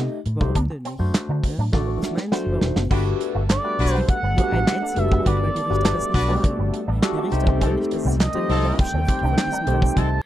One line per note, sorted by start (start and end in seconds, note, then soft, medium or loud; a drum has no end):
0.00 0.18 A3 medium
0.00 0.19 D#4 medium
0.00 0.19 G4 medium
0.00 0.19 D#5 loud
0.26 0.37 A2 medium
0.26 muted clean electric guitar stroke soft
0.26 closed hi-hat medium
0.40 0.52 C2 medium
0.40 0.55 A3 medium
0.40 0.50 A3 medium
0.40 0.55 D#4 medium
0.40 0.55 G4 medium
0.40 0.56 C5 medium
0.40 kick loud
0.55 0.66 D2 loud
0.55 0.65 D4 medium
0.55 kick medium
0.55 closed hi-hat medium
0.70 muted clean electric guitar stroke soft
0.85 0.94 C4 medium
0.85 closed hi-hat medium
0.99 1.10 F#2 medium
0.99 1.51 A3 medium
0.99 1.51 D4 medium
0.99 1.51 F#4 medium
0.99 1.51 C5 medium
1.14 muted fingered electric bass stroke soft
1.14 snare loud
1.14 clap loud
1.14 closed hi-hat loud
1.29 1.40 D3 medium
1.29 1.39 D4 medium
1.44 muted clean electric guitar stroke soft
1.44 kick medium
1.44 open hi-hat medium
1.58 1.69 A2 medium
1.58 1.68 D4 medium
1.73 1.95 A1 medium
1.73 2.14 A3 loud
1.73 1.83 A3 medium
1.73 2.14 D4 medium
1.73 2.14 F#4 medium
1.73 2.14 D5 loud
1.73 kick loud
1.73 snare medium
2.03 muted clean electric guitar stroke soft
2.03 snare medium
2.17 2.26 B3 medium
2.17 snare medium
2.31 2.83 A3 medium
2.31 2.41 B3 medium
2.31 2.83 D4 medium
2.31 2.83 F#4 medium
2.31 2.83 C5 loud
2.31 snare medium
2.46 2.57 F#1 medium
2.61 2.72 E1 medium
2.61 muted clean electric guitar stroke soft
2.61 snare loud
2.76 2.87 F#1 medium
2.76 2.85 A3 medium
2.76 snare medium
2.90 3.12 G1 loud
2.90 7.28 G3 medium
2.90 3.42 A3 medium
2.90 10.22 A3 medium
2.90 3.00 B3 medium
2.90 7.28 B3 medium
2.90 3.42 D4 medium
2.90 3.03 D4 medium
2.90 3.42 F#4 medium
2.90 3.03 F#4 medium
2.90 3.42 G4 medium
2.90 7.28 A4 medium
2.90 3.03 B4 medium
2.90 3.42 B4 loud
2.90 kick medium
2.90 crash loud
3.20 muted clean electric guitar stroke soft
3.20 closed hi-hat medium
3.34 3.56 G1 medium
3.34 3.44 A3 medium
3.49 3.59 D4 medium
3.49 3.93 D5 loud
3.49 snare loud
3.49 clap loud
3.49 closed hi-hat loud
3.64 4.16 A3 medium
3.64 4.16 D4 medium
3.64 4.16 F#4 medium
3.64 4.16 G4 medium
3.64 4.16 B4 medium
3.79 4.00 B1 medium
3.79 3.98 D4 loud
3.79 3.98 F#4 loud
3.79 3.98 B4 loud
3.79 muted clean electric guitar stroke soft
3.79 open hi-hat medium
3.93 4.03 B3 medium
3.93 4.05 C5 loud
4.08 5.00 F#5 loud
4.08 kick loud
4.08 closed hi-hat medium
4.23 4.34 G1 medium
4.23 4.32 B3 medium
4.37 4.79 A3 medium
4.37 4.79 D4 medium
4.37 4.79 F#4 medium
4.37 4.79 G4 medium
4.37 4.79 B4 medium
4.37 muted clean electric guitar stroke soft
4.37 kick loud
4.37 closed hi-hat medium
4.52 4.63 A1 medium
4.52 4.62 D4 medium
4.67 snare loud
4.67 clap loud
4.67 closed hi-hat medium
4.82 4.91 D4 medium
4.96 5.18 F#1 medium
4.96 5.48 A3 medium
4.96 5.48 D4 medium
4.96 5.48 F#4 medium
4.96 5.48 G4 medium
4.96 5.48 B4 medium
4.96 5.27 E5 loud
4.96 muted clean electric guitar stroke soft
4.96 closed hi-hat medium
5.11 5.21 B3 medium
5.11 kick loud
5.25 5.48 G1 loud
5.25 5.35 B3 medium
5.25 5.38 D4 medium
5.25 5.38 F#4 medium
5.25 5.38 B4 medium
5.25 7.29 D5 loud
5.25 kick loud
5.25 closed hi-hat medium
5.55 muted clean electric guitar stroke soft
5.55 closed hi-hat medium
5.70 5.92 G1 medium
5.70 6.11 A3 medium
5.70 5.79 A3 medium
5.70 6.11 D4 medium
5.70 6.11 F#4 medium
5.70 6.11 G4 medium
5.70 6.12 B4 medium
5.84 5.94 D4 medium
5.84 snare loud
5.84 clap loud
5.84 closed hi-hat loud
6.14 6.36 B1 medium
6.14 6.33 D4 loud
6.14 6.33 F#4 loud
6.14 6.33 B4 loud
6.14 muted clean electric guitar stroke soft
6.14 kick medium
6.14 open hi-hat medium
6.28 6.80 A3 medium
6.28 6.38 B3 medium
6.28 6.80 D4 medium
6.28 6.80 F#4 medium
6.28 6.80 G4 medium
6.28 6.81 D5 loud
6.44 kick loud
6.44 closed hi-hat medium
6.58 6.69 G1 medium
6.58 6.68 B3 medium
6.73 muted clean electric guitar stroke soft
6.73 closed hi-hat medium
6.88 6.99 A1 medium
6.88 6.97 D4 medium
7.02 7.30 A3 loud
7.02 7.32 D4 loud
7.02 7.32 F#4 loud
7.02 7.31 G4 loud
7.02 7.32 A4 loud
7.02 snare loud
7.02 clap loud
7.02 closed hi-hat medium
7.17 7.26 D4 medium
7.32 7.75 C2 loud
7.32 10.22 D#3 medium
7.32 10.22 G3 medium
7.32 8.14 A3 loud
7.32 8.14 C4 medium
7.32 10.22 C4 medium
7.32 8.14 D#4 medium
7.32 8.14 G4 medium
7.32 8.15 C5 loud
7.32 muted clean electric guitar stroke soft
7.32 closed hi-hat medium
7.46 7.56 C4 medium
7.46 kick loud
7.61 7.74 C4 medium
7.61 7.71 C4 medium
7.61 7.74 D#4 medium
7.61 7.74 A4 medium
7.61 kick medium
7.61 closed hi-hat medium
7.91 muted clean electric guitar stroke soft
7.91 closed hi-hat medium
8.05 8.27 C2 loud
8.05 8.15 B3 medium
8.20 8.30 D4 medium
8.20 8.76 D#5 medium
8.20 snare loud
8.20 clap loud
8.20 closed hi-hat loud
8.34 8.86 A3 medium
8.34 8.86 C4 medium
8.34 8.86 D#4 medium
8.34 8.86 G4 medium
8.34 8.86 C5 medium
8.49 8.71 C2 loud
8.49 8.87 C4 loud
8.49 8.87 D#4 loud
8.49 8.87 A4 loud
8.49 muted clean electric guitar stroke soft
8.49 open hi-hat medium
8.64 8.74 C4 medium
8.79 9.99 G5 loud
8.79 kick loud
8.79 closed hi-hat medium
8.94 9.04 D#2 medium
8.94 9.03 C4 medium
9.08 9.49 A3 medium
9.08 9.49 C4 medium
9.08 9.50 D#4 medium
9.08 9.50 G4 medium
9.08 9.50 C5 medium
9.08 muted clean electric guitar stroke soft
9.08 kick loud
9.08 closed hi-hat medium
9.23 9.34 C2 medium
9.23 9.32 D4 medium
9.38 snare loud
9.38 clap loud
9.38 closed hi-hat medium
9.52 9.62 D4 medium
9.67 9.88 B1 loud
9.67 10.19 A3 medium
9.67 10.19 C4 medium
9.67 10.19 D#4 medium
9.67 10.19 G4 medium
9.67 10.19 C5 medium
9.67 muted clean electric guitar stroke soft
9.67 closed hi-hat medium
9.82 9.91 C4 medium
9.82 kick medium
9.96 10.18 C2 loud
9.96 10.06 C4 medium
9.96 10.09 C4 medium
9.96 10.09 D#4 medium
9.96 10.09 A4 medium
9.96 10.22 A5 loud
9.96 kick loud
9.96 closed hi-hat medium